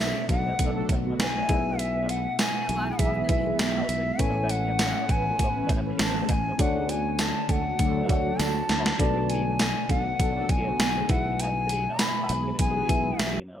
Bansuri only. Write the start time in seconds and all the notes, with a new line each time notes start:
Already playing: E5
0.30 F#5
1.20 G#5
1.79 E5
2.10 F#5
2.39 G#5
2.99 E5
3.30 E5
3.60 E5
4.20 G#5
4.50 F#5
5.11 G#5
6.00 A5
6.31 G#5
6.61 F#5
6.90 G#5
7.20 A5
7.51 F#5
8.10 F#5
8.40 A5
9.00 A5
9.30 G#5
9.90 F#5
10.50 G#5
11.10 F#5
11.41 G#5
12.01 B5
12.60 G#5
13.19 E5